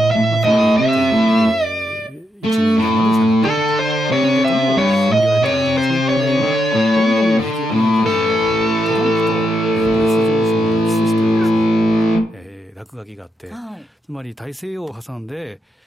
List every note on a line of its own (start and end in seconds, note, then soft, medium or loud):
0.00 0.11 D#5 medium
0.11 0.40 A2 medium
0.11 0.44 E5 loud
0.44 0.77 A2 medium
0.44 0.75 D#5 medium
0.78 1.10 C3 loud
0.78 1.65 E5 medium
1.11 1.43 A2 loud
1.65 2.06 D5 medium
2.44 2.76 A3 medium
2.77 3.42 A2 loud
3.42 4.08 D3 loud
3.42 3.78 A4 medium
3.79 4.08 C5 medium
4.09 4.74 C3 loud
4.09 4.41 C#5 loud
4.44 4.77 E5 medium
4.75 5.07 G2 medium
4.75 5.10 C#5 loud
5.08 5.34 A2 medium
5.13 5.44 D#5 medium
5.42 6.40 C3 loud
5.42 5.77 C#5 loud
5.78 6.07 C5 medium
6.09 7.36 C#5 medium
6.41 6.72 D3 loud
6.73 7.38 A2 medium
7.38 7.71 D3 medium
7.71 8.02 A2 loud
8.03 12.13 A2 loud
8.03 12.15 E3 medium
8.03 12.17 A3 loud
8.03 11.46 A4 medium